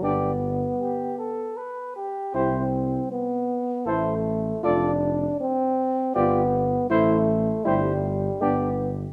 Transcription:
<<
  \new Staff \with { instrumentName = "Trumpet" } { \time 3/4 \key c \major \tempo 4 = 79 d''8 r2 r8 | c''8 r4. c''8 r8 | d''8 r4. d''8 r8 | c''8 r8 c''8 r8 d''8 r8 | }
  \new Staff \with { instrumentName = "Flugelhorn" } { \time 3/4 \key c \major g'8 r8 g'8 a'8 b'8 g'8 | g'8 r4. a'8 r8 | a'8 r4. g'8 r8 | e'8 r8 g'8 r8 g'8 r8 | }
  \new Staff \with { instrumentName = "French horn" } { \time 3/4 \key c \major d'8 r2 r8 | e'8 r4. e'8 r8 | f'8 r4. f'8 r8 | e'8 r8 e'8 r8 d'8 r8 | }
  \new Staff \with { instrumentName = "Euphonium" } { \time 3/4 \key c \major b2 r4 | c'4 b4 a4 | d'4 c'4 b4 | a4 g4 b8 r8 | }
  \new Staff \with { instrumentName = "Tuba" } { \clef bass \time 3/4 \key c \major g,,4 r2 | c,4 r4 a,,4 | f,,4 r4 g,,4 | a,,4 g,,4 g,,4 | }
>>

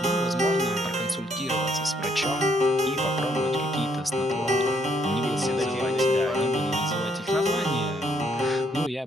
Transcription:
<<
  \new Staff \with { instrumentName = "Harpsichord" } { \time 4/4 \key f \dorian \tempo 4 = 81 aes'8 g'16 aes'16 bes'16 c''8 d''16 c''16 bes'8 aes'16 f'16 g'8 aes'16 | c''2 g'4. r8 | c''4 bes'4 aes'2 | }
  \new Staff \with { instrumentName = "Harpsichord" } { \clef bass \time 4/4 \key f \dorian f2 ees4 d8 c8 | ees16 d16 c16 ees16 d8 c16 bes,16 b,16 c16 d16 ees16 d16 c16 b,16 c16 | c8 c16 d16 ees16 f8 g16 f16 ees8 d16 bes,16 c8 d16 | }
>>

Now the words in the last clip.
ну, возможно, проконсультироваться с врачом и попробовать какие-то снотворные. Не буду называть, да, не буду да? называть их названия. Ну, я